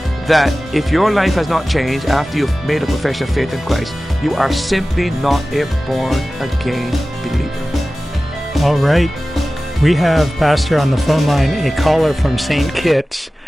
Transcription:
<<
  \new Staff \with { instrumentName = "Lead electric guitar" } { \time 4/4 \key a \minor \tempo 4 = 148 c''8 c''2. r8 | r4 e''8 d''4~ d''16 b'8. a'8 | b'8 b'2. r8 | r4 d''4 c''8. a'8. b'8 |
c''8 c''2. r8 | d''8 e''8 d''8 c''8 a'8 c''8 c''4 | a'8 a'2 r8 c''4 | e''4. d''4. c''8 c''8 | }
  \new Staff \with { instrumentName = "Clean electric guitar" } { \time 4/4 \key a \minor <c c' e'>8 e'8 c'4 e'8 c'8 a'16 b'16 e'8 | e8 e'8 d'8 b'8 e'8 d'8 a'16 b'16 e'8 | e8 e'8 d'8 b'8 e'8 d'8 b'8 e'8 | a,8 e'8 c'8 a'8 e'8 c'8 g'16 a'16 e'8 |
a,8 e'8 c'8 g'16 a'16 e'8 c'8 a'8 e'8 | d8 d'8 c'8 a'8 d'8 c'8 a'8 d'8 | d8 c'16 d'16 c'8 a'8 c'16 d'16 c'8 a'8 d'8 | c8 e'4 c'8 e'8 c'8 e'8 c'8 | }
  \new Staff \with { instrumentName = "Overdriven electric guitar" } { \time 4/4 \key a \minor <c e g b e'>8 <g b e'>8 <e g b e'>8 <g b e'>8 <c e g b e'>8 <g b e'>8 <e g b e'>8 <g b e'>8 | <e, b, e g d' e'>8 <e g d' e'>8 <e g d' e'>8 <e g d' e'>8 <e, b, e g d' e'>8 <e g d' e'>8 <e g d' e'>8 <e g d' e'>8 | <e, b, e g d' e'>8 <e g d' e'>8 <e g d' e'>8 <e g d' e'>8 <e, b, e g d' e'>8 <e g d' e'>8 <e g d' e'>8 <e g d' e'>8 | <a, e g c' e'>8 <g c' e'>8 <e g c' e'>8 <g c' e'>8 <a, e g c' e'>8 <g c' e'>8 <e g c' e'>8 <g c' e'>8 |
<a, e g c' e'>8 <g c' e'>8 <e g c' e'>8 <g c' e'>8 <a, e g c' e'>8 <g c' e'>8 <e g c' e'>8 <g c' e'>8 | <d a c' f'>8 <a c' f'>8 <d a c' f'>8 <a c' f'>8 <d a c' f'>8 <a c' f'>8 <d a c' f'>8 <a c' f'>8 | <d a c' f'>8 <a c' f'>8 <d a c' f'>8 <a c' f'>8 <d a c' f'>8 <a c' f'>8 <d a c' f'>8 <a c' f'>8 | <c e g b e'>8 <g b e'>8 <e g b e'>8 <g b e'>8 <c e g b e'>8 <g b e'>8 <e g b e'>8 <g b e'>8 | }
  \new Staff \with { instrumentName = "Fingered electric bass" } { \clef bass \time 4/4 \key a \minor c,4~ c,16 r16 c,8. r16 c,8 c,8 c,8 | e,4~ e,16 r16 e,8. r16 e,8 e,8 e,8 | e,4~ e,16 r16 e,8. r16 e,8 e,8 e,8 | a,,4~ a,,16 r16 a,,8. r16 a,,8 a,,8 a,,8 |
a,,4~ a,,16 r16 a,,8. r16 a,,8 a,,8 a,,8 | d,4~ d,16 r16 d,8. r16 d,8 d,8 d,8 | d,4~ d,16 r16 d,8. r16 d,8 d,8 d,8 | c,8 c,8 c,8 c,8 c,8 c,8 r8 b,,8 | }
  \new DrumStaff \with { instrumentName = "Drums" } \drummode { \time 4/4 <hh bd>8 hho8 <hh bd sn>8 hho8 <hh bd>8 hho8 <hh bd sn>8 hho8 | <hh bd>8 hho8 <hh bd sn>8 hho8 <hh bd>8 hho8 <hh bd sn>8 hho8 | <hh bd>8 hho8 <hh bd sn>8 hho8 <hh bd>8 hho8 <hh bd sn>8 hho8 | <hh bd>8 hho8 <hh bd sn>8 hho8 <hh bd>8 hho8 <hh bd sn>8 hho8 |
<hh bd>8 hho8 <hh bd sn>8 hho8 <hh bd>8 hho8 <hh bd sn>8 hho8 | <hh bd>8 hho8 <hh bd sn>8 hho8 <hh bd>8 hho8 <hh bd sn>8 hho8 | <hh bd>8 hho8 <hh bd sn>8 hho8 <bd sn>8 sn8 <bd sn>16 sn16 sn16 sn16 | <cymc bd>8 hho8 <hh bd sn>8 hho8 <hh bd>8 hho8 <hh bd sn>8 hho8 | }
>>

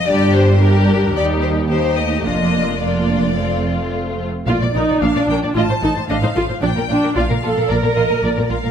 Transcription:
<<
  \new Staff \with { instrumentName = "Violin section" } { \time 4/4 \key bes \major \tempo 4 = 111 d''8 c''8 bes'4 d''8 c''8 c''8 ees''8 | ees''4 d''2 r4 | d''4 f''8 g''8 a''4 f''4 | g''4 f''4 d''8 ees''8 d''8 f''8 | }
  \new Staff \with { instrumentName = "Violin section" } { \time 4/4 \key bes \major g'4 g'4 g'4 g'4 | f'4 f'4 f'4. r8 | f''16 d''16 bes'16 d''16 f''16 d''16 bes'16 d''16 ees''16 c''16 a'16 c''16 ees''16 c''16 a'16 c''16 | d''16 bes'16 f'16 bes'16 d''16 bes'16 f'16 bes'16 d''16 bes'16 f'16 bes'16 d''16 bes'16 f'16 bes'16 | }
  \new Staff \with { instrumentName = "Viola section" } { \time 4/4 \key bes \major << { d'4 d'4 ees'4 ees'4 | d'4 d'4 c'4. r8 | f'8 ees'8 d'4 f'8 ees'8 d'16 ees'16 f'8 | d'8 d'8 f'8 a'8 bes'4. r8 | } \\ { g4 g4 g4 g8 a8 | bes4 bes4 a4. r8 | r1 | r1 | } >> }
  \new Staff \with { instrumentName = "Cello section" } { \clef bass \time 4/4 \key bes \major g,2 ees,2 | f,2.~ f,8. r16 | bes,16 bes,16 bes,16 bes,16 bes,16 bes,16 bes,16 bes,16 a,16 a,16 a,16 a,16 a,16 a,16 a,16 a,16 | bes,16 bes,16 bes,16 bes,16 bes,16 bes,16 bes,16 bes,16 bes,16 bes,16 bes,16 bes,16 bes,16 bes,16 bes,16 bes,16 | }
  \new Staff \with { instrumentName = "Double bass section" } { \clef bass \time 4/4 \key bes \major g,,2 ees,2 | f,,2.~ f,,8 r8 | bes,,16 r16 bes,,16 r16 bes,,16 r16 bes,,16 r16 a,,16 r16 a,,16 r16 a,,16 r16 a,,16 r16 | bes,,16 r16 bes,,16 r16 bes,,16 r16 bes,,16 r16 bes,,16 r16 bes,,16 r16 bes,,16 r16 bes,,16 r16 | }
>>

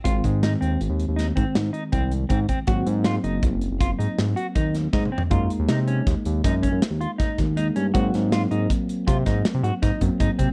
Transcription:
<<
  \new Staff \with { instrumentName = "Clean electric guitar" } { \time 7/4 \key aes \mixolydian \tempo 4 = 159 f'4 ees'8 c'4 r8 ees'8 c'4 ees'8 c'4 c'8 c'8 | ges'4 f'8 ees'4 r8 f'8 ees'4 ges'8 ees'4 ees'8 c'8 | f'4 ees'8 des'4 r8 ees'8 des'4 f'8 ees'4 ees'8 des'8 | ges'4 f'8 ees'4 r8 f'8 ees'4 ges'8 ees'4 ees'8 c'8 | }
  \new Staff \with { instrumentName = "Tine electric piano" } { \time 7/4 \key aes \mixolydian <ees aes c'>1.~ <ees aes c'>4 | <ges bes c'>1.~ <ges bes c'>4 | <aes bes ees'>1. <aes bes ees'>4 | <ges bes c'>1~ <ges bes c'>4. <ges bes c'>4. | }
  \new Staff \with { instrumentName = "Analog synth bass" } { \clef bass \time 7/4 \key aes \mixolydian aes,,8 aes,4 ees,8 aes,,16 ees,8 ees,8. aes,16 r16 aes,8 r8 c,4 aes,8 r8 | aes,,8 aes,4 ges,,8 c,16 ges,,8 ges,,8. aes,16 r16 aes,8 r8 ees,4 aes,8 r8 | ges,8 r16 ees,16 c4 ees,16 r16 ees,8 ges,8. ges,16 r16 ees,8 r8. ees,4 g,8 | aes,8 aes,4 aes,8 r4 c8 aes,8 r16 c16 aes,16 r16 aes,16 r16 ges,16 r16 aes,16 r16 c16 r16 | }
  \new DrumStaff \with { instrumentName = "Drums" } \drummode { \time 7/4 <hh bd>8 <hh bd>8 <hh sn>8 hh8 hh8 hh8 <hh sn>8 <hh bd>8 <hh sn>8 hh8 <hh bd>8 hh8 <hh bd>8 <hh bd>8 | <hh bd>8 hh8 <hh sn>8 hh8 <hh bd>8 hh8 <hh bd>8 hh8 <hh sn>8 hh8 <hh bd>8 <hh sn>8 \tuplet 3/2 { <bd sn>8 toml8 tomfh8 } | <hh bd>8 hh8 <hh sn>8 hh8 <hh bd sn>8 hh8 <hh bd sn>8 <hh bd>8 <hh sn>8 hh8 <hh bd sn>8 <hh bd sn>8 hh8 hh8 | <hh bd>8 <hh sn>8 <hh sn>8 hh8 <hh bd>8 hh8 <hh bd>8 <hh bd sn>8 <hh sn>8 hh8 <hh bd sn>8 <hh bd>8 <hh bd>8 <hh bd>8 | }
>>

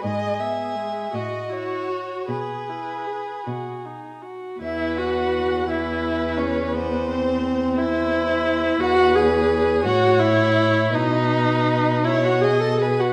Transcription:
<<
  \new Staff \with { instrumentName = "Violin" } { \time 6/8 \key e \major \tempo 4. = 55 dis''8 e''4 dis''8 cis''4 | b'4. r4. | e''8 fis''4 e''4 cis''8 | b'8 c''4 e''4. |
fis''8 gis''4 fis''8 e''4 | dis''4. e''16 fis''16 gis''16 a''16 gis''16 fis''16 | }
  \new Staff \with { instrumentName = "Violin" } { \time 6/8 \key e \major gis'4. fis'4. | gis'2~ gis'16 r8. | b'4. b'4. | c''4. c''4. |
b'4. cis''4. | b'4. cis''8 dis''8 b'8 | }
  \new Staff \with { instrumentName = "Viola" } { \time 6/8 \key e \major gis8 b8 gis8 fis'8 e'8 fis'8 | gis'8 e'8 gis'8 fis'8 dis'8 fis'8 | e'8 fis'4 e'4 cis'8 | b8 c'4 e'4. |
fis'8 gis'4 fis'8 e'4 | dis'4. e'16 fis'16 gis'16 a'16 gis'16 fis'16 | }
  \new Staff \with { instrumentName = "Cello" } { \clef bass \time 6/8 \key e \major gis,4. a,4. | b,4. b,4. | e,2.~ | e,2. |
e,4. a,4. | b,2~ b,8 r8 | }
>>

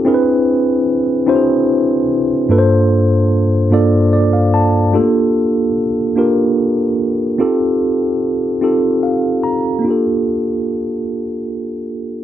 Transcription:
\new Staff \with { instrumentName = "Tine electric piano" } { \time 6/8 \key g \minor \tempo 4. = 49 << { r2. | r2 d''16 f''16 a''8 | r2. | r2 f''8 bes''8 |
r2. | } \\ { <c' d' e' gis' bes' b'>4 r8 <c' d' e' fis' gis' c''>4 r8 | <g, bes d' f' a' b' c''>4 r8 <g, bes d' f' a' d''>4 r8 | <a bes d' f' g' a'>4 r8 <bes d' f' g' bes'>4 r8 | <c' ees' f' g' a'>4 r8 <c' ees' f' g' a'>4 r8 |
<bes d' f' g' a'>2. | } >> }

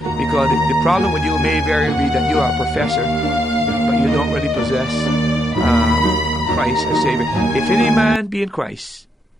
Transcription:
<<
  \new Staff \with { instrumentName = "Violin section" } { \time 3/4 \key ees \minor \tempo 4 = 66 bes''4 aes''4 ges''4 | f''4. ees''8 d''4 | ces'''4 bes''4 aes''4 | }
  \new Staff \with { instrumentName = "Violin section" } { \time 3/4 \key ees \minor bes''4 aes''4 ges''4 | f''4. ees''8 d''4 | ces'''4 bes''4 aes''4 | }
  \new Staff \with { instrumentName = "Viola section" } { \time 3/4 \key ees \minor <bes ges'>8 <bes ges'>8 <bes ges'>8 <bes ges'>8 <bes ges'>8 <bes ges'>8 | <bes d'>8 <bes d'>8 <bes d'>8 <bes d'>8 <bes d'>8 <bes d'>8 | <ges ees'>8 <ges ees'>8 <ges ees'>8 <ges ees'>8 <ges ees'>8 <ges ees'>8 | }
  \new Staff \with { instrumentName = "Cello section" } { \clef bass \time 3/4 \key ees \minor ees,4 ees,4 ees,4 | ees,4 ees,4 ees,4 | ees,4 ees,4 ees,4 | }
  \new Staff \with { instrumentName = "Double bass section" } { \clef bass \time 3/4 \key ees \minor ees,4 ees,4 ees,4 | ees,4 ees,4 ees,4 | ees,4 ees,4 ees,4 | }
>>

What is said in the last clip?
because the, the problem with you may very be that you are a professor but you don't really possess uh, Christ as Savior. If any man be in Christ,